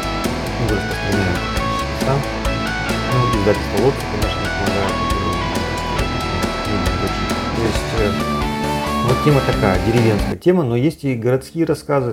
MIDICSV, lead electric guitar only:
0, 0, Header, 1, 2, 480
1, 0, Start_track
1, 0, Tempo, 442152
1, 752, Time_signature, 4, 2, 24, 8
1, 11206, End_track
2, 0, Start_track
2, 0, Title_t, "Lead electric guitar"
2, 0, Program_c, 0, 29
2, 0, Note_on_c, 0, 76, 77
2, 243, Note_off_c, 0, 76, 0
2, 753, Note_on_c, 0, 78, 93
2, 1000, Note_off_c, 0, 78, 0
2, 1017, Note_on_c, 0, 80, 92
2, 1229, Note_off_c, 0, 80, 0
2, 1240, Note_on_c, 0, 78, 88
2, 1482, Note_on_c, 0, 76, 76
2, 1483, Note_off_c, 0, 78, 0
2, 1724, Note_off_c, 0, 76, 0
2, 1739, Note_on_c, 0, 73, 73
2, 1950, Note_off_c, 0, 73, 0
2, 2663, Note_on_c, 0, 76, 97
2, 2886, Note_on_c, 0, 78, 100
2, 2915, Note_off_c, 0, 76, 0
2, 3104, Note_on_c, 0, 76, 85
2, 3147, Note_off_c, 0, 78, 0
2, 3362, Note_off_c, 0, 76, 0
2, 3366, Note_on_c, 0, 73, 74
2, 3627, Note_off_c, 0, 73, 0
2, 3627, Note_on_c, 0, 71, 75
2, 3853, Note_off_c, 0, 71, 0
2, 4592, Note_on_c, 0, 76, 102
2, 4829, Note_on_c, 0, 78, 99
2, 4839, Note_off_c, 0, 76, 0
2, 5073, Note_on_c, 0, 76, 90
2, 5078, Note_off_c, 0, 78, 0
2, 5242, Note_off_c, 0, 76, 0
2, 5243, Note_on_c, 0, 71, 73
2, 5290, Note_on_c, 0, 73, 89
2, 5315, Note_off_c, 0, 71, 0
2, 5876, Note_on_c, 0, 71, 78
2, 5919, Note_off_c, 0, 73, 0
2, 5993, Note_off_c, 0, 71, 0
2, 6006, Note_on_c, 0, 71, 85
2, 6475, Note_on_c, 0, 76, 89
2, 6513, Note_off_c, 0, 71, 0
2, 8129, Note_off_c, 0, 76, 0
2, 8655, Note_on_c, 0, 76, 91
2, 8885, Note_off_c, 0, 76, 0
2, 8898, Note_on_c, 0, 74, 88
2, 9128, Note_on_c, 0, 69, 80
2, 9152, Note_off_c, 0, 74, 0
2, 9597, Note_on_c, 0, 73, 78
2, 9634, Note_off_c, 0, 69, 0
2, 9854, Note_off_c, 0, 73, 0
2, 9858, Note_on_c, 0, 74, 88
2, 10088, Note_off_c, 0, 74, 0
2, 10093, Note_on_c, 0, 76, 79
2, 10547, Note_off_c, 0, 76, 0
2, 11206, End_track
0, 0, End_of_file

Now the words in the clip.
потому что книгу распространяю практически сам. Ну, издательство Лотцы, конечно, мне помогает, которое выпустило эту книжу, книгу из Бачиха. То есть, э, вот тема такая, деревенская тема, но есть и городские рассказы.